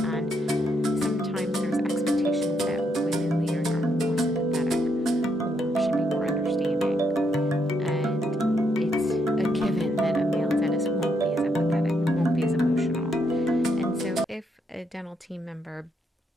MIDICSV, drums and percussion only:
0, 0, Header, 1, 2, 480
1, 0, Start_track
1, 0, Key_signature, 1, "major"
1, 0, Tempo, 350877
1, 1382, Time_signature, 12, 3, 24, 8
1, 19484, End_track
2, 0, Start_track
2, 0, Title_t, "Drums"
2, 423, Note_on_c, 9, 70, 48
2, 560, Note_off_c, 9, 70, 0
2, 668, Note_on_c, 9, 70, 65
2, 805, Note_off_c, 9, 70, 0
2, 1154, Note_on_c, 9, 70, 49
2, 1291, Note_off_c, 9, 70, 0
2, 1397, Note_on_c, 9, 70, 63
2, 1533, Note_off_c, 9, 70, 0
2, 1879, Note_on_c, 9, 70, 50
2, 2016, Note_off_c, 9, 70, 0
2, 2115, Note_on_c, 9, 70, 68
2, 2252, Note_off_c, 9, 70, 0
2, 2594, Note_on_c, 9, 70, 49
2, 2731, Note_off_c, 9, 70, 0
2, 2835, Note_on_c, 9, 70, 68
2, 2972, Note_off_c, 9, 70, 0
2, 3310, Note_on_c, 9, 70, 52
2, 3447, Note_off_c, 9, 70, 0
2, 3552, Note_on_c, 9, 70, 71
2, 3689, Note_off_c, 9, 70, 0
2, 4032, Note_on_c, 9, 70, 55
2, 4169, Note_off_c, 9, 70, 0
2, 4272, Note_on_c, 9, 70, 74
2, 4408, Note_off_c, 9, 70, 0
2, 4750, Note_on_c, 9, 70, 50
2, 4887, Note_off_c, 9, 70, 0
2, 4991, Note_on_c, 9, 70, 72
2, 5128, Note_off_c, 9, 70, 0
2, 5476, Note_on_c, 9, 70, 54
2, 5613, Note_off_c, 9, 70, 0
2, 5721, Note_on_c, 9, 70, 71
2, 5857, Note_off_c, 9, 70, 0
2, 6213, Note_on_c, 9, 70, 58
2, 6350, Note_off_c, 9, 70, 0
2, 6443, Note_on_c, 9, 70, 76
2, 6580, Note_off_c, 9, 70, 0
2, 6927, Note_on_c, 9, 70, 60
2, 7064, Note_off_c, 9, 70, 0
2, 18669, Note_on_c, 9, 70, 81
2, 18806, Note_off_c, 9, 70, 0
2, 19144, Note_on_c, 9, 70, 57
2, 19281, Note_off_c, 9, 70, 0
2, 19377, Note_on_c, 9, 70, 73
2, 19484, Note_off_c, 9, 70, 0
2, 19484, End_track
0, 0, End_of_file